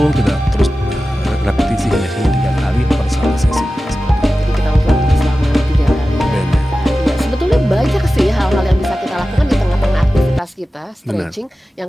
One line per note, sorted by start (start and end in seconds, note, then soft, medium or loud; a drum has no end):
0.00 0.91 C2 medium
0.00 0.57 G#3 medium
0.00 2.22 G#3 medium
0.00 0.57 C4 medium
0.00 0.58 F4 medium
0.00 0.58 G4 medium
0.00 2.21 F5 medium
0.00 1.65 G5 loud
0.00 7.49 G5 medium
0.00 10.39 G5 medium
0.00 2.23 D6 medium
0.14 snare soft
0.14 darbuka tek soft
0.14 darbuka dum medium
0.26 snare loud
0.26 ride medium
0.26 darbuka tek medium
0.47 kick medium
0.59 1.89 G#3 medium
0.59 1.89 C4 medium
0.59 1.90 F4 medium
0.59 1.90 G4 loud
0.59 kick medium
0.59 ride medium
0.59 darbuka tek medium
0.81 darbuka tek soft
0.81 darbuka dum medium
0.91 1.59 C2 medium
0.91 ride medium
0.91 darbuka tek medium
1.14 darbuka tek soft
1.25 snare soft
1.25 ride medium
1.25 darbuka tek medium
1.47 darbuka tek soft
1.58 1.90 G1 medium
1.58 2.27 F5 medium
1.58 snare loud
1.58 ride medium
1.58 darbuka tek soft
1.79 snare soft
1.91 2.10 F2 medium
1.91 2.22 G#3 medium
1.91 2.22 C4 medium
1.91 2.22 F4 medium
1.91 2.22 A#4 loud
1.91 open hi-hat medium
1.91 darbuka tek medium
2.12 darbuka tek soft
2.23 3.54 C2 medium
2.23 3.20 A#3 medium
2.23 3.21 D4 medium
2.23 3.21 D#4 medium
2.23 3.21 G4 medium
2.23 7.49 A#4 medium
2.23 3.55 G5 loud
2.23 10.39 C6 medium
2.23 7.49 D#6 medium
2.23 kick loud
2.23 ride medium
2.23 darbuka tek soft
2.44 ride soft
2.44 darbuka tek soft
2.58 snare soft
2.58 ride medium
2.58 darbuka tek medium
2.77 darbuka tek soft
2.77 darbuka dum medium
2.91 snare loud
2.91 ride medium
2.91 darbuka tek soft
3.12 snare soft
3.22 4.85 A#3 medium
3.22 4.85 C4 medium
3.22 4.86 D#4 medium
3.22 4.86 G4 medium
3.22 ride medium
3.22 darbuka tek medium
3.43 kick medium
3.43 darbuka tek soft
3.51 3.57 C6 medium
3.56 4.06 A#5 loud
3.56 ride medium
3.56 darbuka tek medium
3.77 snare soft
3.87 4.20 G1 medium
3.87 ride medium
3.87 darbuka tek medium
4.08 4.23 G#5 medium
4.08 kick medium
4.08 darbuka tek soft
4.20 4.86 G1 medium
4.20 4.91 D#5 medium
4.20 snare loud
4.20 ride medium
4.20 darbuka tek soft
4.43 ride soft
4.54 ride medium
4.54 darbuka tek medium
4.73 kick loud
4.73 darbuka tek soft
4.73 darbuka dum medium
4.87 6.18 C2 medium
4.87 5.84 A#3 medium
4.87 5.84 D4 medium
4.87 5.85 D#4 medium
4.87 5.85 G4 loud
4.87 6.25 G5 loud
4.87 kick medium
4.87 ride medium
4.87 darbuka tek soft
5.08 snare soft
5.08 darbuka tek soft
5.21 snare soft
5.21 ride medium
5.21 darbuka tek medium
5.40 snare soft
5.40 darbuka tek soft
5.40 darbuka dum medium
5.54 snare loud
5.54 ride medium
5.54 darbuka tek soft
5.75 kick medium
5.87 7.49 A#3 medium
5.87 7.50 D4 medium
5.87 7.50 D#4 medium
5.87 7.51 G4 loud
5.87 kick medium
5.87 ride medium
5.87 darbuka tek medium
6.06 darbuka tek soft
6.06 darbuka dum medium
6.20 7.51 C2 medium
6.20 6.75 A#5 loud
6.20 ride medium
6.20 darbuka tek soft
6.53 kick loud
6.53 ride medium
6.53 darbuka tek medium
6.72 6.77 G#5 medium
6.72 darbuka tek soft
6.85 7.54 C5 medium
6.85 snare medium
6.85 ride medium
6.85 darbuka tek soft
7.06 snare loud
7.19 snare medium
7.19 ride medium
7.19 darbuka tek medium
7.38 darbuka tek soft
7.51 8.82 C2 medium
7.51 8.48 G#3 medium
7.51 10.39 G#3 medium
7.51 8.48 C4 medium
7.51 8.49 F4 medium
7.51 8.50 G4 medium
7.51 8.88 D#5 medium
7.51 10.39 F5 medium
7.51 10.39 G5 medium
7.51 kick loud
7.51 ride medium
7.51 darbuka tek soft
7.72 ride soft
7.72 darbuka tek soft
7.84 snare soft
7.84 ride medium
7.84 darbuka tek medium
8.04 darbuka tek soft
8.04 darbuka dum medium
8.18 snare loud
8.18 ride medium
8.18 darbuka tek soft
8.39 snare medium
8.51 10.13 G#3 medium
8.51 10.13 C4 medium
8.51 10.14 F4 medium
8.51 10.15 G4 medium
8.51 ride medium
8.51 darbuka tek medium
8.71 kick medium
8.71 darbuka tek soft
8.84 9.86 F5 medium
8.84 ride medium
8.84 darbuka tek soft
9.06 snare soft
9.16 9.48 G1 medium
9.16 ride medium
9.16 darbuka tek medium
9.38 kick loud
9.38 darbuka tek soft
9.50 10.15 G1 loud
9.50 snare loud
9.50 ride medium
9.50 darbuka tek soft
9.71 ride soft
9.82 10.17 D5 medium
9.82 ride medium
9.82 darbuka tek medium
10.03 kick medium
10.03 darbuka tek soft
10.03 darbuka dum medium
10.14 10.39 C2 medium
10.14 10.39 G#3 medium
10.14 10.39 C4 medium
10.14 10.39 F4 medium
10.14 10.39 G4 medium
10.14 10.39 C5 medium
10.14 kick medium
10.14 ride medium
10.14 darbuka tek soft
10.36 darbuka tek soft